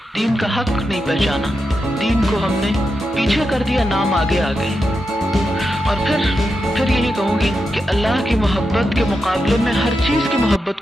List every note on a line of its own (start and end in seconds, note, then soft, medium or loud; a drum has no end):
0.16 snare medium
0.28 high tom medium
0.41 mid tom medium
0.67 0.89 C#2 medium
0.67 0.83 B3 medium
0.67 3.49 E4 medium
0.67 0.79 E4 medium
0.67 0.79 G#4 medium
0.67 0.79 C#5 medium
0.67 3.49 E5 medium
0.67 kick loud
0.67 closed hi-hat medium
0.79 muted clean electric guitar stroke soft
0.79 closed hi-hat soft
0.92 1.05 B3 medium
0.92 1.05 E4 medium
0.92 1.05 G#4 medium
0.92 1.04 C#5 medium
0.92 closed hi-hat medium
1.06 1.17 C#3 medium
1.06 1.17 B3 soft
1.06 1.17 E4 medium
1.06 1.18 G#4 medium
1.06 1.18 C#5 medium
1.06 closed hi-hat soft
1.19 1.41 C#2 medium
1.19 muted clean electric guitar stroke soft
1.19 kick medium
1.19 snare loud
1.19 high conga medium
1.31 1.43 B3 medium
1.31 1.44 E4 medium
1.31 1.44 G#4 medium
1.31 1.44 C#5 medium
1.31 closed hi-hat soft
1.44 1.67 C#2 medium
1.44 muted clean electric guitar stroke soft
1.44 closed hi-hat medium
1.44 muted conga soft
1.44 low conga medium
1.58 muted clean electric guitar stroke soft
1.58 closed hi-hat soft
1.71 muted clean electric guitar stroke soft
1.71 kick loud
1.71 closed hi-hat medium
1.83 1.95 C#3 medium
1.83 1.95 B3 soft
1.83 1.96 E4 medium
1.83 1.96 G#4 soft
1.83 1.96 C#5 medium
1.83 closed hi-hat soft
1.96 2.13 B3 medium
1.96 2.09 E4 medium
1.96 2.09 G#4 medium
1.96 2.08 C#5 medium
1.96 closed hi-hat soft
1.96 muted conga soft
2.09 2.21 C#2 medium
2.09 muted clean electric guitar stroke soft
2.09 kick medium
2.09 closed hi-hat soft
2.23 muted clean electric guitar stroke soft
2.23 kick medium
2.23 snare loud
2.23 high conga medium
2.35 2.47 E2 medium
2.35 muted clean electric guitar stroke soft
2.35 closed hi-hat soft
2.48 2.60 B1 medium
2.48 2.64 B3 medium
2.48 2.61 E4 loud
2.48 2.61 G#4 medium
2.48 2.60 C#5 loud
2.48 open hi-hat medium
2.61 2.73 C2 medium
2.61 muted clean electric guitar stroke soft
2.61 closed hi-hat medium
2.61 high conga medium
2.74 2.97 C#2 medium
2.74 2.91 B3 medium
2.74 2.88 E4 medium
2.74 2.87 G#4 medium
2.74 2.86 C#5 medium
2.74 kick loud
2.74 closed hi-hat medium
2.74 muted conga soft
2.87 muted clean electric guitar stroke soft
2.87 closed hi-hat soft
3.00 3.13 B3 medium
3.00 3.14 E4 medium
3.00 3.13 G#4 medium
3.00 3.12 C#5 medium
3.00 closed hi-hat medium
3.13 3.25 C#3 medium
3.13 3.26 B3 soft
3.13 3.26 E4 medium
3.13 3.26 G#4 medium
3.13 3.26 C#5 medium
3.13 closed hi-hat soft
3.26 3.48 C#2 medium
3.26 muted clean electric guitar stroke soft
3.26 kick loud
3.26 snare loud
3.26 high conga medium
3.39 3.51 B3 medium
3.39 3.52 E4 medium
3.39 3.52 G#4 medium
3.39 3.52 C#5 medium
3.39 snare soft
3.39 closed hi-hat soft
3.52 3.75 C#2 medium
3.52 4.54 G#4 medium
3.52 4.54 G#5 medium
3.52 muted clean electric guitar stroke soft
3.52 closed hi-hat medium
3.52 muted conga soft
3.52 low conga medium
3.65 muted clean electric guitar stroke soft
3.65 closed hi-hat soft
3.78 muted clean electric guitar stroke soft
3.78 kick medium
3.78 closed hi-hat medium
3.91 4.02 C#3 medium
3.91 4.03 B3 soft
3.91 4.03 E4 soft
3.91 4.04 G#4 soft
3.91 4.04 C#5 medium
3.91 closed hi-hat soft
4.03 4.20 B3 medium
4.03 4.17 E4 medium
4.03 4.16 G#4 medium
4.03 4.16 C#5 medium
4.03 closed hi-hat soft
4.03 muted conga soft
4.03 low conga medium
4.17 4.28 C#2 medium
4.17 muted clean electric guitar stroke soft
4.17 kick medium
4.17 closed hi-hat soft
4.30 4.52 C#2 medium
4.30 muted clean electric guitar stroke soft
4.30 kick loud
4.30 snare loud
4.30 high conga medium
4.43 muted clean electric guitar stroke soft
4.43 closed hi-hat soft
4.56 5.00 F#1 medium
4.56 4.72 A3 medium
4.56 4.69 E4 medium
4.56 4.68 G#4 medium
4.56 8.66 A4 medium
4.56 4.68 C#5 loud
4.56 8.66 A5 medium
4.56 open hi-hat medium
4.69 muted clean electric guitar stroke soft
4.69 closed hi-hat soft
4.69 high conga medium
4.82 4.98 A3 medium
4.82 4.95 E4 medium
4.82 4.94 G#4 medium
4.82 4.94 C#5 medium
4.82 kick loud
4.82 closed hi-hat medium
4.82 muted conga soft
4.94 muted clean electric guitar stroke soft
4.94 closed hi-hat soft
5.08 5.21 A3 medium
5.08 5.21 E4 medium
5.08 5.21 G#4 medium
5.08 5.20 C#5 medium
5.08 closed hi-hat medium
5.21 5.32 F#2 medium
5.21 5.33 A3 soft
5.21 5.33 E4 soft
5.21 5.33 G#4 medium
5.21 5.34 C#5 medium
5.21 closed hi-hat soft
5.33 5.56 F#2 medium
5.33 muted clean electric guitar stroke soft
5.33 kick loud
5.33 snare loud
5.33 high conga medium
5.47 5.59 A3 medium
5.47 5.59 E4 medium
5.47 5.59 G#4 medium
5.47 5.59 C#5 medium
5.47 closed hi-hat soft
5.59 5.82 F#1 medium
5.59 muted clean electric guitar stroke soft
5.59 closed hi-hat medium
5.59 muted conga medium
5.59 low conga medium
5.73 muted clean electric guitar stroke soft
5.73 closed hi-hat soft
5.85 muted clean electric guitar stroke soft
5.85 kick medium
5.85 closed hi-hat medium
5.98 6.13 F#1 medium
5.98 6.10 A3 soft
5.98 6.10 E4 soft
5.98 6.11 G#4 soft
5.98 6.11 C#5 medium
5.98 closed hi-hat soft
6.11 6.34 F#2 medium
6.11 6.27 A3 medium
6.11 6.23 E4 medium
6.11 6.23 G#4 medium
6.11 6.23 C#5 medium
6.11 closed hi-hat soft
6.11 muted conga soft
6.24 muted clean electric guitar stroke soft
6.24 kick medium
6.24 closed hi-hat medium
6.37 muted clean electric guitar stroke soft
6.37 kick loud
6.37 snare medium
6.37 high conga medium
6.50 6.61 F#1 medium
6.50 muted clean electric guitar stroke soft
6.50 closed hi-hat soft
6.63 6.74 E1 loud
6.63 6.79 A3 medium
6.63 6.76 E4 medium
6.63 6.76 G#4 medium
6.63 6.75 C#5 medium
6.63 open hi-hat medium
6.75 6.89 F1 medium
6.75 muted clean electric guitar stroke soft
6.75 closed hi-hat soft
6.75 high conga medium
6.89 7.11 F#1 loud
6.89 7.05 A3 medium
6.89 7.02 E4 medium
6.89 7.01 G#4 medium
6.89 7.01 C#5 medium
6.89 kick loud
6.89 closed hi-hat medium
7.01 muted clean electric guitar stroke soft
7.01 closed hi-hat soft
7.15 7.28 A3 medium
7.15 7.28 E4 medium
7.15 7.27 G#4 medium
7.15 7.27 C#5 medium
7.15 closed hi-hat medium
7.28 7.39 F#2 medium
7.28 7.40 A3 medium
7.28 7.40 E4 medium
7.28 7.41 G#4 medium
7.28 7.41 C#5 medium
7.28 closed hi-hat soft
7.41 7.63 F#2 medium
7.41 muted clean electric guitar stroke soft
7.41 kick loud
7.41 snare loud
7.41 high conga medium
7.54 7.66 A3 medium
7.54 7.66 E4 medium
7.54 7.66 G#4 medium
7.54 7.67 C#5 medium
7.54 snare soft
7.54 closed hi-hat soft
7.66 7.89 F#1 medium
7.66 muted clean electric guitar stroke soft
7.66 closed hi-hat medium
7.66 muted conga medium
7.66 low conga medium
7.80 muted clean electric guitar stroke soft
7.80 closed hi-hat soft
7.92 muted fingered electric bass stroke soft
7.92 muted clean electric guitar stroke soft
7.92 kick loud
7.92 closed hi-hat medium
8.06 8.17 F#2 medium
8.06 8.17 A3 soft
8.06 8.18 E4 medium
8.06 8.18 G#4 soft
8.06 8.18 C#5 medium
8.06 closed hi-hat soft
8.18 8.34 A3 medium
8.18 8.31 E4 medium
8.18 8.31 G#4 medium
8.18 8.30 C#5 medium
8.18 closed hi-hat soft
8.18 muted conga medium
8.18 low conga medium
8.31 8.46 F#2 medium
8.31 muted clean electric guitar stroke soft
8.31 kick medium
8.31 closed hi-hat soft
8.44 8.66 F#1 medium
8.44 muted clean electric guitar stroke soft
8.44 kick medium
8.44 snare medium
8.44 high conga medium
8.58 8.70 A3 medium
8.58 8.70 E4 medium
8.58 8.70 G#4 medium
8.58 8.71 C#5 medium
8.70 8.92 C2 medium
8.70 8.83 A3 medium
8.70 8.83 E4 medium
8.70 8.83 G#4 medium
8.70 8.82 C#5 medium
8.70 mid tom medium
8.83 muted clean electric guitar stroke soft
8.83 floor tom medium
8.83 high conga medium
8.95 9.18 C#2 medium
8.95 10.56 C#3 medium
8.95 10.56 G#3 medium
8.95 10.56 B3 medium
8.95 9.12 B3 medium
8.95 10.56 E4 medium
8.95 9.09 E4 medium
8.95 9.09 G#4 medium
8.95 9.08 C#5 medium
8.95 10.56 E5 loud
8.95 kick loud
8.95 crash medium
9.08 muted clean electric guitar stroke soft
9.08 closed hi-hat soft
9.22 muted clean electric guitar stroke soft
9.22 closed hi-hat medium
9.34 9.46 C#3 medium
9.34 9.47 B3 soft
9.34 9.47 E4 medium
9.34 9.47 G#4 medium
9.34 9.47 C#5 soft
9.34 closed hi-hat soft
9.47 9.69 C#2 medium
9.47 muted clean electric guitar stroke soft
9.47 kick medium
9.47 snare loud
9.47 high conga medium
9.60 9.73 B3 soft
9.60 9.73 E4 soft
9.60 9.73 G#4 medium
9.60 9.73 E5 medium
9.60 snare soft
9.60 closed hi-hat soft
9.73 9.95 C#2 medium
9.73 9.90 B3 medium
9.73 9.86 E4 medium
9.73 9.86 G#4 medium
9.73 9.85 C#5 loud
9.73 closed hi-hat medium
9.73 muted conga medium
9.73 low conga medium
9.86 muted clean electric guitar stroke soft
9.86 closed hi-hat soft
9.99 muted fingered electric bass stroke soft
9.99 muted clean electric guitar stroke soft
9.99 kick loud
9.99 closed hi-hat medium
10.12 10.23 C#3 loud
10.12 muted clean electric guitar stroke soft
10.12 closed hi-hat soft
10.25 10.38 B3 medium
10.25 10.37 E4 medium
10.25 10.37 G#4 medium
10.25 10.36 C#5 medium
10.25 closed hi-hat soft
10.25 muted conga medium
10.37 10.49 C#2 medium
10.37 10.49 B3 soft
10.37 10.50 E4 soft
10.37 10.50 G#4 medium
10.37 10.50 C#5 medium
10.37 closed hi-hat medium
10.50 muted clean electric guitar stroke soft
10.50 kick medium
10.50 snare loud
10.50 high conga medium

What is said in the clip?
دین کا حق نہیں پہچانا، دین کو ہم نے پیچھے کر دیا، نام آگے آگے اور پھر پھر یہی کہوں گی کہ اللہ کی محبت کے مقابلے میں ہر چیز کی محبت